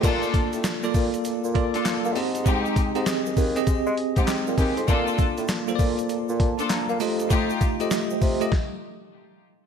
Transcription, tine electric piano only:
0.03 A#3 F4 A4 D5
0.83 A#3 F4 A4 D5
1.55 A#3 F4 A4 D5
2.15 C4 G4 G#4 D#5
2.95 C4 G4 G#4 D#5
3.56 C4 G4 G#4 D#5
4.28 G5
4.58 G#5
4.77 C6
4.88 A#3 F4 A4 D5
5.68 A#3 F4 A4 C5
5.75 D5
6.40 A5
6.70 A#5
6.89 F5
7.00 A3 F4 G4 D#5
7.80 A3 F4 G4 D#5
8.41 A3 F4 G4 D#5

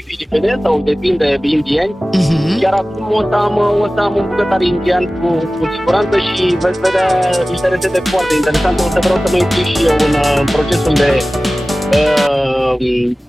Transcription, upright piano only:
0.32 G2 B3 G4 A4 E5
2.01 A2 C#4 G4 A4 E5
3.22 B2 B3 F#4 A4 D5
4.19 G2 B3 G4 A4 E5
5.88 A2 C#4 G4 A4 E5
7.09 B2 B3 F#4 A4 D5
8.54 G2 B3 G4 A4 E5
8.79 G2 B3 G4 A4 G5
8.92 G2 B3 G4 A4 E5
9.16 G2 B3 G4 A4 E5
9.40 G2 B3 G4 A4 E5
9.75 A2 C#4 G4 A4 C#5
10.48 A2 C#4 G4 A4 E5
10.72 C#4 G4 A4 F#5
10.85 B2 B3 F#4 A4 D5
11.09 B2 B3 F#4 A4 D5
11.34 B2 B3 F#4 A4 D5
11.69 G2 B3 G4 A4 D5

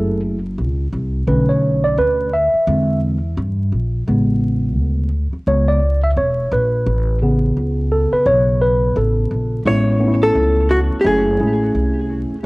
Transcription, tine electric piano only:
Already playing: A3 E4 G#4 A4
1.27 D3 A3 C#4 B4
1.49 C#5
1.84 D5
1.98 B4
2.33 E5
2.68 D3 G#3 C4
4.07 C#3 G#3 B3
5.47 C#3 G#3 B3 C#5
5.68 D5
6.04 E5
6.17 C#5
6.53 B4
7.22 C#3 B3 G#4
7.92 A4
8.13 B4
8.27 C#5
8.62 B4
8.97 A4
9.65 G#3 B3 C#4 E4
9.99 A3 B3 C#4 D#4
10.08 E4
11.04 A3 C#4 E4 G#4
11.39 G#3 C#4 E4 G#4
11.46 A3

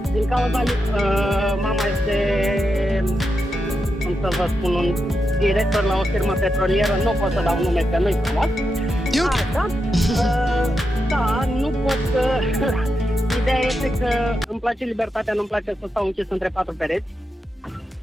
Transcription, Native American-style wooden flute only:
0.68 G#4
0.79 A4
1.30 D5
1.62 C#5
2.25 B4
2.57 A4
2.88 A4
2.93 G4
4.79 F#4
4.96 A4
5.11 C#5
5.43 D5
6.05 C#5
6.69 C#5
7.32 B4
7.63 B4
7.68 A4
9.84 E4
10.01 G4
10.15 B4
10.23 C#5
10.31 B4
10.79 G4 A4
11.11 A4

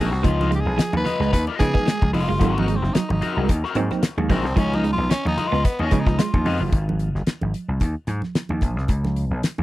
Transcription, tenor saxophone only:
0.06 F#4
0.24 F4
0.55 G4
0.60 G#4
0.97 B4
1.33 B4
1.59 G#4
2.13 F4
2.58 D#4
2.76 C4
2.94 D#4
3.12 D#4
4.31 C4
4.58 C#4
4.75 D#4
4.93 F4
5.11 C#4
5.28 D#4
5.47 F4
5.65 B3
5.82 C#4
6.00 D#4
6.18 F4

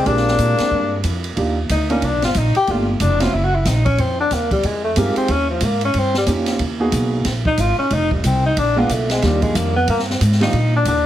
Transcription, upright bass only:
0.06 A#1
0.38 A#2
0.59 muted upright bass stroke
0.71 G2
1.04 F2
1.37 D#2
1.69 D2
2.02 C2
2.13 A#1
2.24 G1
2.35 A#1
2.55 muted upright bass stroke
2.68 G1
3.00 F1
3.33 F#1
3.65 A#1
3.98 F2
4.31 D#2
4.63 F2
4.96 G2
5.16 muted upright bass stroke
5.29 D#2
5.61 G#2
5.94 G2
6.27 F2
6.59 D#2
6.92 B1
7.25 A#1
7.58 G#1
7.78 muted upright bass stroke
7.91 F1
8.24 C2
8.57 A#1
8.89 B1
9.22 D#2
9.55 F2
9.88 G2
10.20 G#2
10.53 A#2
10.85 D#2

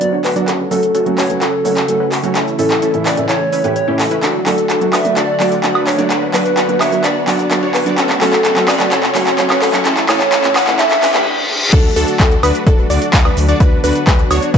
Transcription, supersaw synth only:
0.13 D4 F#4 C#5
0.36 D4 F#4 D5
0.48 C#4 F#4 A4
0.71 C#4 F#4 A4
0.95 C#4 F#4 A4
1.18 C#4 F#4 B4
1.42 C#4 F#4 A4
1.65 C#4 F#4 C#5
2.00 C#4 F#4 B4
2.24 C#4 F#4 C#5
2.35 C#4 E4 A4
2.59 C#4 E4 A4
2.82 C#4 E4 A4
3.06 C#4 E4 B4
3.29 C#4 E4 A4
3.53 C#4 E4 B4
3.64 C#4 E4 B4
3.88 C#4 E4 G4
4.11 C#4 E4 B4
4.23 D4 F#4 A4
4.46 D4 F#4 A4
4.70 D4 F#4 A4
4.93 D4 F#4 B4
5.17 D4 F#4 A4
5.40 D4 F#4 D5
5.75 D4 F#4 B4
5.99 D4 F#4 D5
6.10 D4 F#4 B4
6.34 D4 F#4 B4
6.57 D4 F#4 B4
6.81 D4 F#4 C#5
7.04 D4 F#4 B4
7.28 D4 F#4 D5
7.63 D4 F#4 C#5
7.86 D4 F#4 D5
7.98 C#4 F#4 A4
8.21 C#4 F#4 A4
8.45 C#4 F#4 A4
8.68 C#4 F#4 B4
8.92 C#4 F#4 A4
9.15 C#4 F#4 C#5
9.50 C#4 F#4 B4
9.74 C#4 F#4 C#5
9.85 C#4 E4 A4
10.09 C#4 E4 A4
10.32 C#4 E4 A4
10.56 C#4 E4 B4
10.79 C#4 E4 A4
11.03 C#4 E4 B4
11.14 C#4 E4 B4
11.73 D4 F#4 A4
11.96 D4 F#4 A4
12.20 D4 F#4
12.43 D4 F#4 B4
12.67 D4 F#4 A4
12.90 D4 F#4 D5
13.25 D4 F#4 B4
13.49 D4 F#4 D5
13.60 D4 F#4 B4
13.84 D4 F#4 B4
14.07 D4 F#4 B4
14.31 D4 F#4 C#5
14.54 D4 F#4 B4

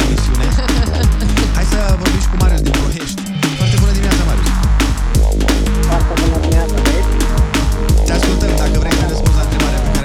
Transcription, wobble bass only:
Already playing: G#1
0.86 D#2
2.41 G#1
5.15 G#1
6.35 D#2
7.89 G#1
8.40 G#1
8.92 A#1

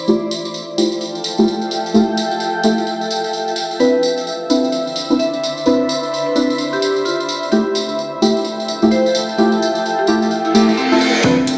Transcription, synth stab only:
0.08 A3 E4 F4 G4
0.78 A3 E4 F4 G4
1.38 A3 E4 F4 G4
1.94 A3 E4 F4 G4
2.64 A3 E4 F4 G4
3.80 C4 D4 E4 B4
4.50 C4 D4 E4 B4
5.10 C4 D4 E4 B4
5.66 C4 D4 E4 B4
6.36 C4 D4 E4 B4
7.52 A3 E4 F4 G4
8.22 A3 E4 F4 G4
8.82 A3 E4 F4 G4
9.38 A3 E4 F4 G4
10.08 A3 E4 F4 G4
10.54 A3 E4 F4 G4
10.68 A3 E4 F4 G4
10.92 A3 E4 F4 A4
11.24 C4 D4 E4 B4

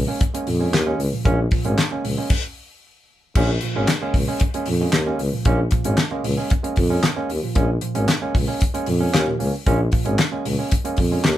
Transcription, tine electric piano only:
0.07 G#3 A#3 C#4
0.34 G#3 A#3 C#4
0.48 A#2 F3
0.59 G#3 A#3 C#4
0.86 G#3 A#3 C#4
1.12 A#2 F3
1.25 G#3 A#3 C#4
1.52 A#2 F3
1.65 G#3 A#3 C#4
1.91 G#3 A#3 C#4
2.04 A#2 F3
2.17 G#3 A#3 C#4
3.36 G#3 A#3 C#4
3.63 A#2 F3
3.76 G#3 A#3 C#4
4.01 G#3 A#3 C#4
4.15 A#2 F3
4.28 G#3 A#3 C#4
4.54 G#3 A#3 C#4
4.68 A#2 F3
4.81 G#3 A#3 C#4
5.06 G#3 A#3 C#4
5.32 A#2 F3
5.46 G#3 A#3 C#4
5.72 A#2 F3
5.85 G#3 A#3 C#4
6.11 G#3 A#3 C#4
6.24 A#2 F3
6.37 G#3 A#3 C#4
6.63 G#3 A#3 C#4
6.78 A#2 F3
6.90 G#3 A#3 C#4
7.16 G#3 A#3 C#4
7.43 A#2 F3
7.55 G#3 A#3 C#4
7.82 A#2 F3
7.95 G#3 A#3 C#4
8.22 G#3 A#3 C#4
8.35 A#2 F3
8.47 G#3 A#3 C#4
8.74 G#3 A#3 C#4
8.87 A#2 F3
9.00 G#3 A#3 C#4
9.13 A#3 C#4
9.27 A#2 F3
9.39 A#3 C#4
9.66 G#3 A#3 C#4
9.93 A#2 F3
10.05 G#3 A#3 C#4
10.32 G#3 A#3 C#4
10.45 A#2 F3
10.58 G#3 A#3 C#4
10.85 G#3 A#3 C#4
10.99 A#2 F3
11.11 G#3 A#3 C#4

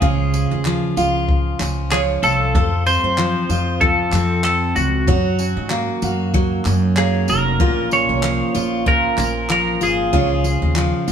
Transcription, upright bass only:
0.02 C#2
0.51 D#2
0.97 C#2
1.60 C#2
2.23 C2
2.55 F2
3.03 F#2
3.49 F2
4.12 F2
4.76 C#2
5.07 F#2
5.57 G#2
6.02 F#2
6.66 F#2
7.28 F1
7.60 A#1
8.09 C2
8.55 A#1
9.18 A#1
9.81 G#1
10.13 C#2
10.62 D#2
11.08 C#2

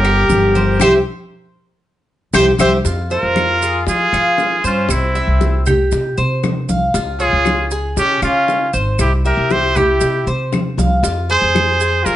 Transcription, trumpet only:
Already playing: G4
0.80 G4
2.34 G4
2.60 G4
3.12 F4
3.87 F4
4.65 C#4
4.91 C4
7.20 F4
7.98 C#4
8.23 C#4
9.01 E4
9.26 G4
9.52 G4
9.78 E4
11.30 G#4
12.03 F4

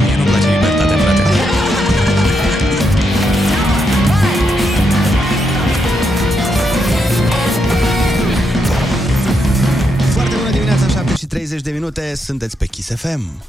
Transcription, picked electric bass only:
0.09 G1
0.62 D#2
0.97 C2
1.16 G1
1.34 F2
1.89 G1
2.25 F2
2.61 D2
2.79 G1
2.97 G1
3.50 D#2
3.86 C2
4.04 G1
4.22 F2
4.76 G1
5.12 F1
5.66 F2
5.84 A#1
6.20 F1
6.37 A#1
6.56 F2
6.73 G2
6.92 A#1
7.09 A#1
7.27 A#1
7.46 A#1
7.64 A#1
7.81 A#1
8.00 D#2
8.18 F2
8.36 F2
8.54 A#1
8.72 F1
9.09 C2
9.26 F1
9.45 C2
9.62 D#2
9.81 F1
9.98 F1
10.17 F1
10.35 F1
10.53 F1
10.71 F1
10.89 A#1
11.07 C2

